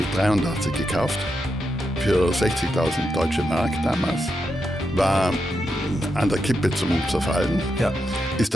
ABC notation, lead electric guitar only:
X:1
M:4/4
L:1/8
Q:1/4=170
K:Gm
V:1 name="Lead electric guitar"
z2 G c d d2 z | z3 d c g2 b | g6 z f- | f d2 G c A3- |
A z6 g- | g d2 G c c3 |]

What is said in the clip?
ich 83 gekauft für 60.000 deutsche Mark damals, war an der Kippe zum Zerfallen, ja. ist